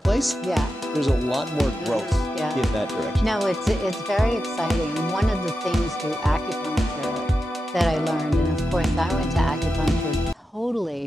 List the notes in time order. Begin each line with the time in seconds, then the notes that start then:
0.05 B3 E4 G4 B4 E5 G5 E6, kick, closed hi-hat
0.18 closed hi-hat
0.31 closed hi-hat
0.44 closed hi-hat
0.57 kick, snare, closed hi-hat
0.70 closed hi-hat
0.82 B3 E4 G4 B4, closed hi-hat
0.95 closed hi-hat
1.08 kick, closed hi-hat
1.21 closed hi-hat
1.34 closed hi-hat
1.47 closed hi-hat
1.60 kick, snare, closed hi-hat
1.73 closed hi-hat
1.86 closed hi-hat
1.99 closed hi-hat
2.12 B3 E4 G4 B4 D6, kick, closed hi-hat
2.25 closed hi-hat
2.38 closed hi-hat
2.51 closed hi-hat
2.64 kick, snare, closed hi-hat
2.77 closed hi-hat
2.89 B3 E4 G4 B4, closed hi-hat
3.02 closed hi-hat
3.15 kick, closed hi-hat
3.28 closed hi-hat
3.41 closed hi-hat
3.54 closed hi-hat
3.67 kick, snare, closed hi-hat
3.80 closed hi-hat
3.93 closed hi-hat
4.06 closed hi-hat
4.18 B3 D4 F#4 B4 D5 F#5, kick, closed hi-hat
4.32 closed hi-hat
4.45 closed hi-hat
4.58 closed hi-hat
4.70 kick, snare, closed hi-hat
4.83 closed hi-hat
4.96 B3 D4 F#4 B4, closed hi-hat
5.09 closed hi-hat
5.22 kick, closed hi-hat
5.35 closed hi-hat
5.48 closed hi-hat
5.61 closed hi-hat
5.74 kick, snare, closed hi-hat
5.87 closed hi-hat
6.00 closed hi-hat
6.13 closed hi-hat
6.26 B3 D4 F#4 B4, kick, closed hi-hat
6.39 closed hi-hat
6.52 closed hi-hat
6.64 closed hi-hat
6.77 kick, snare, closed hi-hat
6.90 closed hi-hat
7.03 B3 D4 F#4 B4, closed hi-hat
7.16 closed hi-hat
7.29 kick, closed hi-hat
7.42 closed hi-hat
7.55 closed hi-hat
7.68 closed hi-hat
7.81 kick, snare, closed hi-hat
7.94 B3 D4 F#4 E5, closed hi-hat
8.07 closed hi-hat
8.20 closed hi-hat
8.32 E2 B3 E4 G4 B4 E5 G5 E6, kick, closed hi-hat
8.45 closed hi-hat
8.58 E1, closed hi-hat
8.71 E1 D4, closed hi-hat
8.84 E2, kick, snare, closed hi-hat
8.97 closed hi-hat
9.10 E1 B3 C4 E4 G4 B4, closed hi-hat
9.23 E1, closed hi-hat
9.36 E2 E4, kick, closed hi-hat
9.49 closed hi-hat
9.62 E1, closed hi-hat
9.75 E1 E4, closed hi-hat
9.88 E2, kick, snare, closed hi-hat
10.01 closed hi-hat
10.13 E1, closed hi-hat
10.26 E1, closed hi-hat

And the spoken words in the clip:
place, yeah. there's a lot more mm-hmm. growth mm-hmm. yeah. in that direction. No, it's it's very exciting. And one of the things through acupuncture that I learned. And of course, I went to mm-hmm. acupuncture totally